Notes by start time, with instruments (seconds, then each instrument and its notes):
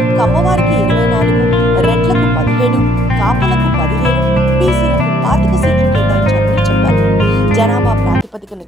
Already playing: picked electric bass A#2, string machine C3 F3 A#3 C4 D4, clean electric guitar D4, soft synth lead C5
0.26 picked electric bass A#1, soft synth lead D5
0.58 picked electric bass A1, clean electric guitar C4
0.90 picked electric bass A#1, clean electric guitar E4, soft synth lead A#4
1.21 picked electric bass A#1, clean electric guitar D4
1.52 picked electric bass A#1, clean electric guitar F4
1.84 picked electric bass A#1, clean electric guitar E4
2.15 picked electric bass A#1, clean electric guitar F4
2.46 picked electric bass A#2, clean electric guitar D4
2.79 picked electric bass A#1
3.10 picked electric bass A#1, clean electric guitar C4
3.41 picked electric bass C2, string machine E3 G3 E4, clean electric guitar E4
3.73 picked electric bass C2, clean electric guitar D4
4.05 picked electric bass C2, clean electric guitar E4, soft synth lead C5
4.36 picked electric bass C2, clean electric guitar D4
4.67 picked electric bass C2, clean electric guitar E4, soft synth lead D5
4.99 picked electric bass C3, clean electric guitar D4, soft synth lead E5
5.31 picked electric bass C2
5.63 picked electric bass F1, clean electric guitar C4, soft synth lead C5
5.94 picked electric bass G#1, string machine D#3 F3 G#3 C4 F4, clean electric guitar F4, soft synth lead D5
6.26 picked electric bass G#1, clean electric guitar D#4, soft synth lead C5
6.57 picked electric bass G#1, clean electric guitar F4
6.88 picked electric bass G#1, clean electric guitar D#4, soft synth lead A#4
7.20 picked electric bass G#1, clean electric guitar F4, soft synth lead G#4
7.51 picked electric bass G#2, clean electric guitar D4
7.83 picked electric bass G#1
8.15 picked electric bass G#1, clean electric guitar C4